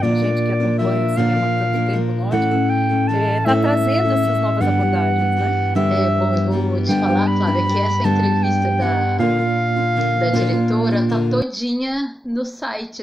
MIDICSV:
0, 0, Header, 1, 4, 480
1, 0, Start_track
1, 0, Tempo, 763359
1, 19, Time_signature, 6, 3, 24, 8
1, 7183, End_track
2, 0, Start_track
2, 0, Title_t, "Clarinet"
2, 0, Program_c, 0, 71
2, 16, Note_on_c, 0, 74, 81
2, 490, Note_off_c, 0, 74, 0
2, 493, Note_on_c, 0, 76, 79
2, 734, Note_on_c, 0, 77, 101
2, 743, Note_off_c, 0, 76, 0
2, 1277, Note_off_c, 0, 77, 0
2, 1458, Note_on_c, 0, 78, 89
2, 1695, Note_on_c, 0, 79, 91
2, 1704, Note_off_c, 0, 78, 0
2, 1933, Note_on_c, 0, 81, 82
2, 1942, Note_off_c, 0, 79, 0
2, 2173, Note_on_c, 0, 76, 106
2, 2182, Note_off_c, 0, 81, 0
2, 2901, Note_on_c, 0, 78, 97
2, 2910, Note_off_c, 0, 76, 0
2, 3618, Note_off_c, 0, 78, 0
2, 3622, Note_on_c, 0, 76, 101
2, 4136, Note_off_c, 0, 76, 0
2, 4331, Note_on_c, 0, 79, 88
2, 4572, Note_on_c, 0, 83, 106
2, 4582, Note_off_c, 0, 79, 0
2, 5061, Note_on_c, 0, 81, 106
2, 5070, Note_off_c, 0, 83, 0
2, 5303, Note_on_c, 0, 79, 89
2, 5312, Note_off_c, 0, 81, 0
2, 5548, Note_on_c, 0, 78, 99
2, 5558, Note_off_c, 0, 79, 0
2, 5777, Note_off_c, 0, 78, 0
2, 5781, Note_on_c, 0, 77, 97
2, 6955, Note_off_c, 0, 77, 0
2, 7183, End_track
3, 0, Start_track
3, 0, Title_t, "Steel-string acoustic guitar"
3, 0, Program_c, 1, 25
3, 19, Note_on_c, 1, 46, 65
3, 19, Note_on_c, 1, 50, 62
3, 23, Note_on_c, 1, 53, 61
3, 24, Note_on_c, 1, 58, 68
3, 28, Note_on_c, 1, 62, 71
3, 28, Note_on_c, 1, 70, 75
3, 127, Note_off_c, 1, 70, 0
3, 134, Note_off_c, 1, 62, 0
3, 135, Note_on_c, 1, 70, 58
3, 139, Note_off_c, 1, 46, 0
3, 139, Note_off_c, 1, 50, 0
3, 139, Note_off_c, 1, 58, 0
3, 141, Note_off_c, 1, 53, 0
3, 142, Note_on_c, 1, 62, 51
3, 146, Note_on_c, 1, 58, 43
3, 151, Note_on_c, 1, 53, 39
3, 369, Note_off_c, 1, 70, 0
3, 376, Note_off_c, 1, 62, 0
3, 376, Note_on_c, 1, 70, 53
3, 381, Note_off_c, 1, 58, 0
3, 383, Note_on_c, 1, 62, 50
3, 385, Note_off_c, 1, 53, 0
3, 388, Note_on_c, 1, 58, 41
3, 395, Note_on_c, 1, 53, 42
3, 490, Note_off_c, 1, 53, 0
3, 495, Note_off_c, 1, 58, 0
3, 498, Note_off_c, 1, 70, 0
3, 498, Note_on_c, 1, 53, 61
3, 501, Note_off_c, 1, 62, 0
3, 503, Note_on_c, 1, 58, 59
3, 508, Note_on_c, 1, 62, 65
3, 513, Note_on_c, 1, 70, 67
3, 736, Note_off_c, 1, 53, 0
3, 738, Note_off_c, 1, 58, 0
3, 738, Note_on_c, 1, 46, 78
3, 740, Note_off_c, 1, 62, 0
3, 744, Note_off_c, 1, 70, 0
3, 744, Note_on_c, 1, 50, 76
3, 744, Note_on_c, 1, 53, 72
3, 745, Note_on_c, 1, 58, 73
3, 748, Note_on_c, 1, 62, 89
3, 752, Note_on_c, 1, 70, 82
3, 850, Note_off_c, 1, 70, 0
3, 857, Note_off_c, 1, 62, 0
3, 857, Note_on_c, 1, 70, 53
3, 859, Note_off_c, 1, 46, 0
3, 861, Note_off_c, 1, 50, 0
3, 862, Note_off_c, 1, 53, 0
3, 862, Note_off_c, 1, 58, 0
3, 864, Note_on_c, 1, 62, 42
3, 872, Note_on_c, 1, 58, 46
3, 877, Note_on_c, 1, 53, 40
3, 1086, Note_off_c, 1, 70, 0
3, 1093, Note_off_c, 1, 62, 0
3, 1093, Note_on_c, 1, 70, 55
3, 1097, Note_off_c, 1, 58, 0
3, 1101, Note_on_c, 1, 62, 52
3, 1103, Note_off_c, 1, 53, 0
3, 1104, Note_on_c, 1, 58, 50
3, 1110, Note_on_c, 1, 53, 46
3, 1208, Note_off_c, 1, 53, 0
3, 1214, Note_off_c, 1, 58, 0
3, 1216, Note_off_c, 1, 70, 0
3, 1216, Note_on_c, 1, 53, 58
3, 1220, Note_off_c, 1, 62, 0
3, 1221, Note_on_c, 1, 58, 54
3, 1229, Note_on_c, 1, 62, 55
3, 1234, Note_on_c, 1, 70, 60
3, 1453, Note_on_c, 1, 45, 63
3, 1456, Note_off_c, 1, 53, 0
3, 1458, Note_off_c, 1, 58, 0
3, 1458, Note_on_c, 1, 52, 74
3, 1460, Note_on_c, 1, 57, 74
3, 1461, Note_off_c, 1, 62, 0
3, 1464, Note_on_c, 1, 61, 61
3, 1466, Note_off_c, 1, 70, 0
3, 1469, Note_on_c, 1, 69, 84
3, 1571, Note_off_c, 1, 69, 0
3, 1576, Note_off_c, 1, 45, 0
3, 1579, Note_off_c, 1, 52, 0
3, 1579, Note_on_c, 1, 69, 59
3, 1580, Note_off_c, 1, 57, 0
3, 1582, Note_off_c, 1, 61, 0
3, 1590, Note_on_c, 1, 61, 51
3, 1597, Note_on_c, 1, 57, 46
3, 1812, Note_off_c, 1, 69, 0
3, 1820, Note_on_c, 1, 69, 53
3, 1824, Note_off_c, 1, 61, 0
3, 1828, Note_off_c, 1, 57, 0
3, 1831, Note_on_c, 1, 61, 46
3, 1837, Note_on_c, 1, 57, 40
3, 1940, Note_off_c, 1, 69, 0
3, 1942, Note_off_c, 1, 57, 0
3, 1943, Note_on_c, 1, 52, 64
3, 1945, Note_off_c, 1, 61, 0
3, 1949, Note_on_c, 1, 57, 66
3, 1953, Note_on_c, 1, 61, 63
3, 1958, Note_on_c, 1, 69, 59
3, 2181, Note_off_c, 1, 52, 0
3, 2183, Note_off_c, 1, 57, 0
3, 2184, Note_on_c, 1, 45, 73
3, 2187, Note_off_c, 1, 61, 0
3, 2189, Note_off_c, 1, 69, 0
3, 2189, Note_on_c, 1, 52, 81
3, 2191, Note_on_c, 1, 57, 81
3, 2194, Note_on_c, 1, 61, 73
3, 2197, Note_on_c, 1, 69, 84
3, 2293, Note_off_c, 1, 69, 0
3, 2300, Note_on_c, 1, 69, 52
3, 2302, Note_off_c, 1, 45, 0
3, 2303, Note_off_c, 1, 61, 0
3, 2305, Note_off_c, 1, 52, 0
3, 2305, Note_off_c, 1, 57, 0
3, 2310, Note_on_c, 1, 61, 44
3, 2315, Note_on_c, 1, 57, 44
3, 2535, Note_off_c, 1, 69, 0
3, 2542, Note_on_c, 1, 69, 50
3, 2543, Note_off_c, 1, 61, 0
3, 2548, Note_off_c, 1, 57, 0
3, 2551, Note_on_c, 1, 61, 49
3, 2558, Note_on_c, 1, 57, 47
3, 2656, Note_on_c, 1, 52, 46
3, 2659, Note_off_c, 1, 57, 0
3, 2661, Note_off_c, 1, 69, 0
3, 2666, Note_off_c, 1, 61, 0
3, 2666, Note_on_c, 1, 57, 57
3, 2672, Note_on_c, 1, 61, 63
3, 2677, Note_on_c, 1, 69, 65
3, 2893, Note_off_c, 1, 52, 0
3, 2896, Note_on_c, 1, 43, 63
3, 2898, Note_on_c, 1, 50, 67
3, 2900, Note_off_c, 1, 57, 0
3, 2901, Note_on_c, 1, 52, 70
3, 2903, Note_on_c, 1, 55, 72
3, 2905, Note_off_c, 1, 61, 0
3, 2905, Note_off_c, 1, 69, 0
3, 2907, Note_on_c, 1, 59, 79
3, 2907, Note_on_c, 1, 67, 78
3, 3011, Note_off_c, 1, 67, 0
3, 3015, Note_off_c, 1, 59, 0
3, 3018, Note_off_c, 1, 43, 0
3, 3019, Note_off_c, 1, 50, 0
3, 3019, Note_on_c, 1, 67, 57
3, 3021, Note_off_c, 1, 52, 0
3, 3022, Note_off_c, 1, 55, 0
3, 3023, Note_on_c, 1, 59, 49
3, 3029, Note_on_c, 1, 55, 47
3, 3035, Note_on_c, 1, 52, 45
3, 3251, Note_off_c, 1, 67, 0
3, 3258, Note_on_c, 1, 67, 47
3, 3259, Note_off_c, 1, 59, 0
3, 3263, Note_off_c, 1, 55, 0
3, 3266, Note_on_c, 1, 59, 47
3, 3267, Note_off_c, 1, 52, 0
3, 3271, Note_on_c, 1, 55, 42
3, 3278, Note_on_c, 1, 52, 41
3, 3366, Note_off_c, 1, 52, 0
3, 3373, Note_off_c, 1, 55, 0
3, 3374, Note_on_c, 1, 52, 62
3, 3379, Note_off_c, 1, 59, 0
3, 3379, Note_off_c, 1, 67, 0
3, 3381, Note_on_c, 1, 55, 61
3, 3386, Note_on_c, 1, 59, 58
3, 3392, Note_on_c, 1, 67, 56
3, 3616, Note_on_c, 1, 43, 77
3, 3617, Note_off_c, 1, 52, 0
3, 3618, Note_off_c, 1, 55, 0
3, 3620, Note_off_c, 1, 67, 0
3, 3621, Note_off_c, 1, 59, 0
3, 3622, Note_on_c, 1, 50, 83
3, 3624, Note_on_c, 1, 52, 69
3, 3625, Note_on_c, 1, 55, 78
3, 3627, Note_on_c, 1, 67, 81
3, 3629, Note_on_c, 1, 59, 67
3, 3732, Note_off_c, 1, 67, 0
3, 3737, Note_off_c, 1, 59, 0
3, 3738, Note_off_c, 1, 43, 0
3, 3739, Note_on_c, 1, 67, 45
3, 3741, Note_off_c, 1, 50, 0
3, 3742, Note_off_c, 1, 52, 0
3, 3743, Note_off_c, 1, 55, 0
3, 3745, Note_on_c, 1, 59, 44
3, 3752, Note_on_c, 1, 55, 45
3, 3756, Note_on_c, 1, 52, 38
3, 3969, Note_off_c, 1, 67, 0
3, 3976, Note_off_c, 1, 59, 0
3, 3976, Note_on_c, 1, 67, 48
3, 3980, Note_off_c, 1, 55, 0
3, 3984, Note_on_c, 1, 59, 44
3, 3985, Note_off_c, 1, 52, 0
3, 3988, Note_on_c, 1, 55, 43
3, 3993, Note_on_c, 1, 52, 45
3, 4086, Note_off_c, 1, 52, 0
3, 4094, Note_off_c, 1, 55, 0
3, 4094, Note_on_c, 1, 52, 46
3, 4099, Note_off_c, 1, 67, 0
3, 4100, Note_off_c, 1, 59, 0
3, 4102, Note_on_c, 1, 55, 56
3, 4108, Note_on_c, 1, 59, 61
3, 4112, Note_on_c, 1, 67, 61
3, 4335, Note_off_c, 1, 55, 0
3, 4335, Note_on_c, 1, 43, 66
3, 4336, Note_off_c, 1, 59, 0
3, 4337, Note_off_c, 1, 52, 0
3, 4338, Note_off_c, 1, 67, 0
3, 4339, Note_on_c, 1, 50, 60
3, 4342, Note_on_c, 1, 55, 69
3, 4343, Note_on_c, 1, 59, 71
3, 4344, Note_on_c, 1, 62, 74
3, 4346, Note_on_c, 1, 67, 72
3, 4447, Note_off_c, 1, 67, 0
3, 4454, Note_off_c, 1, 62, 0
3, 4455, Note_on_c, 1, 67, 55
3, 4458, Note_off_c, 1, 43, 0
3, 4459, Note_off_c, 1, 59, 0
3, 4460, Note_off_c, 1, 50, 0
3, 4462, Note_off_c, 1, 55, 0
3, 4462, Note_on_c, 1, 62, 52
3, 4466, Note_on_c, 1, 59, 50
3, 4471, Note_on_c, 1, 55, 43
3, 4687, Note_off_c, 1, 67, 0
3, 4694, Note_off_c, 1, 62, 0
3, 4695, Note_on_c, 1, 67, 44
3, 4699, Note_off_c, 1, 59, 0
3, 4702, Note_on_c, 1, 62, 50
3, 4706, Note_off_c, 1, 55, 0
3, 4706, Note_on_c, 1, 59, 46
3, 4713, Note_on_c, 1, 55, 40
3, 4810, Note_off_c, 1, 55, 0
3, 4817, Note_off_c, 1, 59, 0
3, 4817, Note_on_c, 1, 55, 55
3, 4818, Note_off_c, 1, 67, 0
3, 4821, Note_off_c, 1, 62, 0
3, 4825, Note_on_c, 1, 59, 51
3, 4830, Note_on_c, 1, 62, 66
3, 4837, Note_on_c, 1, 67, 58
3, 5053, Note_off_c, 1, 55, 0
3, 5055, Note_on_c, 1, 43, 69
3, 5057, Note_off_c, 1, 59, 0
3, 5057, Note_on_c, 1, 50, 74
3, 5059, Note_off_c, 1, 62, 0
3, 5060, Note_off_c, 1, 67, 0
3, 5061, Note_on_c, 1, 55, 71
3, 5065, Note_on_c, 1, 59, 84
3, 5066, Note_on_c, 1, 62, 77
3, 5067, Note_on_c, 1, 67, 77
3, 5167, Note_off_c, 1, 67, 0
3, 5173, Note_off_c, 1, 62, 0
3, 5174, Note_on_c, 1, 67, 50
3, 5178, Note_off_c, 1, 43, 0
3, 5179, Note_off_c, 1, 50, 0
3, 5180, Note_off_c, 1, 59, 0
3, 5180, Note_on_c, 1, 62, 40
3, 5181, Note_off_c, 1, 55, 0
3, 5187, Note_on_c, 1, 59, 45
3, 5192, Note_on_c, 1, 55, 42
3, 5411, Note_off_c, 1, 67, 0
3, 5419, Note_off_c, 1, 62, 0
3, 5419, Note_on_c, 1, 67, 54
3, 5420, Note_off_c, 1, 59, 0
3, 5426, Note_off_c, 1, 55, 0
3, 5426, Note_on_c, 1, 62, 43
3, 5428, Note_on_c, 1, 59, 49
3, 5435, Note_on_c, 1, 55, 45
3, 5529, Note_off_c, 1, 55, 0
3, 5537, Note_off_c, 1, 59, 0
3, 5537, Note_on_c, 1, 55, 54
3, 5540, Note_off_c, 1, 67, 0
3, 5543, Note_off_c, 1, 62, 0
3, 5545, Note_on_c, 1, 59, 53
3, 5550, Note_on_c, 1, 62, 59
3, 5556, Note_on_c, 1, 67, 62
3, 5779, Note_off_c, 1, 55, 0
3, 5780, Note_on_c, 1, 46, 59
3, 5782, Note_off_c, 1, 62, 0
3, 5783, Note_off_c, 1, 59, 0
3, 5785, Note_on_c, 1, 50, 72
3, 5787, Note_on_c, 1, 58, 68
3, 5788, Note_off_c, 1, 67, 0
3, 5789, Note_on_c, 1, 62, 63
3, 5791, Note_on_c, 1, 65, 76
3, 5893, Note_off_c, 1, 65, 0
3, 5900, Note_off_c, 1, 46, 0
3, 5901, Note_on_c, 1, 65, 55
3, 5903, Note_off_c, 1, 50, 0
3, 5903, Note_off_c, 1, 62, 0
3, 5904, Note_off_c, 1, 58, 0
3, 5910, Note_on_c, 1, 62, 50
3, 5919, Note_on_c, 1, 58, 44
3, 6131, Note_off_c, 1, 65, 0
3, 6138, Note_on_c, 1, 65, 54
3, 6139, Note_off_c, 1, 62, 0
3, 6147, Note_on_c, 1, 62, 47
3, 6150, Note_off_c, 1, 58, 0
3, 6157, Note_on_c, 1, 58, 42
3, 6259, Note_off_c, 1, 65, 0
3, 6260, Note_off_c, 1, 58, 0
3, 6263, Note_on_c, 1, 50, 52
3, 6264, Note_off_c, 1, 62, 0
3, 6268, Note_on_c, 1, 58, 57
3, 6273, Note_on_c, 1, 62, 64
3, 6280, Note_on_c, 1, 65, 62
3, 6495, Note_off_c, 1, 50, 0
3, 6499, Note_off_c, 1, 58, 0
3, 6500, Note_off_c, 1, 62, 0
3, 6500, Note_on_c, 1, 46, 84
3, 6503, Note_on_c, 1, 50, 76
3, 6504, Note_off_c, 1, 65, 0
3, 6507, Note_on_c, 1, 58, 84
3, 6507, Note_on_c, 1, 62, 95
3, 6512, Note_on_c, 1, 65, 90
3, 6613, Note_off_c, 1, 65, 0
3, 6620, Note_off_c, 1, 46, 0
3, 6620, Note_off_c, 1, 62, 0
3, 6620, Note_on_c, 1, 65, 56
3, 6621, Note_off_c, 1, 50, 0
3, 6623, Note_off_c, 1, 58, 0
3, 6628, Note_on_c, 1, 62, 54
3, 6638, Note_on_c, 1, 58, 48
3, 6849, Note_off_c, 1, 65, 0
3, 6857, Note_on_c, 1, 65, 58
3, 6860, Note_off_c, 1, 62, 0
3, 6868, Note_on_c, 1, 62, 49
3, 6869, Note_off_c, 1, 58, 0
3, 6876, Note_on_c, 1, 58, 50
3, 6974, Note_off_c, 1, 58, 0
3, 6975, Note_on_c, 1, 50, 62
3, 6978, Note_off_c, 1, 65, 0
3, 6979, Note_off_c, 1, 62, 0
3, 6981, Note_on_c, 1, 58, 66
3, 6986, Note_on_c, 1, 62, 63
3, 6990, Note_on_c, 1, 65, 74
3, 7183, Note_off_c, 1, 50, 0
3, 7183, Note_off_c, 1, 58, 0
3, 7183, Note_off_c, 1, 62, 0
3, 7183, Note_off_c, 1, 65, 0
3, 7183, End_track
4, 0, Start_track
4, 0, Title_t, "Tine electric piano"
4, 0, Program_c, 2, 4
4, 19, Note_on_c, 2, 46, 97
4, 714, Note_off_c, 2, 46, 0
4, 741, Note_on_c, 2, 46, 90
4, 1435, Note_off_c, 2, 46, 0
4, 1462, Note_on_c, 2, 45, 94
4, 2156, Note_off_c, 2, 45, 0
4, 2181, Note_on_c, 2, 45, 107
4, 2876, Note_off_c, 2, 45, 0
4, 2896, Note_on_c, 2, 43, 105
4, 3593, Note_off_c, 2, 43, 0
4, 3619, Note_on_c, 2, 43, 97
4, 4315, Note_off_c, 2, 43, 0
4, 4335, Note_on_c, 2, 43, 103
4, 5033, Note_off_c, 2, 43, 0
4, 5060, Note_on_c, 2, 43, 98
4, 5755, Note_off_c, 2, 43, 0
4, 5781, Note_on_c, 2, 46, 111
4, 6475, Note_off_c, 2, 46, 0
4, 6495, Note_on_c, 2, 46, 86
4, 7183, Note_off_c, 2, 46, 0
4, 7183, End_track
0, 0, End_of_file